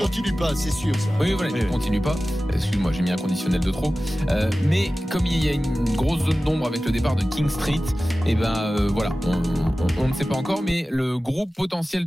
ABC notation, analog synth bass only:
X:1
M:4/4
L:1/16
Q:1/4=134
K:G#m
V:1 name="Analog synth bass" clef=bass
z2 G,,, G,,,4 G,,4 G,,, z3 G,,,- | G,,,2 G,,, G,,,4 G,,2 G,,, z4 z F,,,- | F,,,2 F,,, F,,,4 F,,4 F,,, z3 F,,,- | F,,,2 F,,, F,,,4 F,,2 F,,, z3 F,,, C,, F,, |
z2 E,,, E,,,4 E,,4 E,,, z3 E,,,- | E,,,2 E,,, E,,,4 E,,2 E,,, z4 z F,,, |]